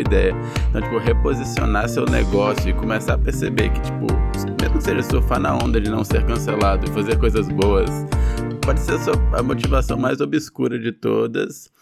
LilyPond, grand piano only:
\new Staff \with { instrumentName = "Grand piano" } { \time 4/4 \key c \dorian \tempo 4 = 119 << { r4. bes''8 a''8 g''8 f''8 d''8 | r1 | r1 | r1 |
r1 | } \\ { <bes d' f' a'>16 r16 <bes d' f' a'>8. r16 <bes d' f' c''>4~ <bes d' f' c''>16 r4 r16 | <bes c' ees' g'>8 r16 <bes c' ees' a'>4~ <bes c' ees' a'>16 r4 <bes c' ees' g'>8. r16 | <bes d' f' g'>8. r16 <bes d' f' a'>16 r16 <bes d' f' bes'>4~ <bes d' f' bes'>16 r4 r16 | <a d' g' a'>8 r16 <a d' g' c''>4~ <a d' g' c''>16 r4 <a d' g' a'>8. r16 |
<bes d' f' a'>8. r16 <bes d' f' a'>16 r16 <bes d' f' bes'>4~ <bes d' f' bes'>16 r4 r16 | } >> }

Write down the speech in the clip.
ideia. Então, tipo, reposicionar seu negócio e começar a perceber que, tipo, mesmo que seja surfar na onda de não ser cancelado e fazer coisas boas, pode ser a, sua, a motivação mais obscura de todas.